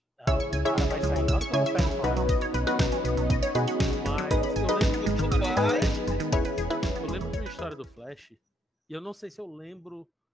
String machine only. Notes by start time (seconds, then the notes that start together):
0.27 C#3 C#4 E4 G#4
2.04 B3 D#4
4.31 G#3 B3 D#4
6.33 E3 C#4 G#4